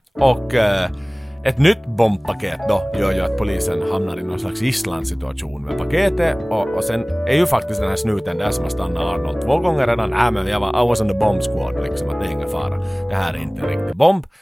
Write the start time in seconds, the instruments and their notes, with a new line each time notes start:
0.15 upright bass B1, grand piano A3 D4 E4
0.19 grand piano F#4 C#5
0.88 upright bass C#2
1.57 upright bass D2
2.25 upright bass C2, grand piano F#5 A5
2.59 vibraphone C#5, grand piano E5 G#5
2.79 grand piano C#5 E5
2.92 upright bass B1, grand piano A3 D4 E4 F#4 C#5
3.32 vibraphone B4
3.46 grand piano A3 D4 E4 F#4 C#5
3.52 vibraphone A4
3.64 upright bass F#1, vibraphone A4
3.81 grand piano A3 D4 E4 F#4 A4
4.01 vibraphone F#4
4.32 upright bass A1, vibraphone E4
5.01 upright bass C2
5.68 upright bass B1, grand piano A3 D4 E4 F#4 E5, vibraphone F#4
6.23 grand piano A3 D4 E4 F#4 C#5
6.40 upright bass C#2, vibraphone A4
6.58 grand piano A3 D4 E4 F#4 A#4
6.67 grand piano B4
6.74 vibraphone C#5
7.08 upright bass E2, vibraphone D5
7.77 upright bass D2, vibraphone A4
8.32 vibraphone B4
8.44 upright bass B1, grand piano A3 D4 E4 F#4 D5
8.98 grand piano A3 D4 E4 F#4 D5
9.15 upright bass C#2
9.33 grand piano A3 D4 E4 F#4 C#5
9.50 vibraphone F#4
9.84 upright bass B1
10.53 upright bass C2
10.88 vibraphone C#5
11.20 upright bass B1, grand piano A3 D4 E4 F#4 C#5
11.57 vibraphone B4
11.74 grand piano A3 D4 E4 F#4 D5, vibraphone A4
11.91 upright bass C#2, vibraphone B4
12.10 grand piano A3 D4 E4 F#4 G#4
12.60 upright bass F#1
13.29 upright bass G#1
13.61 upright bass G1, grand piano A#3 D4 F4 A4 C5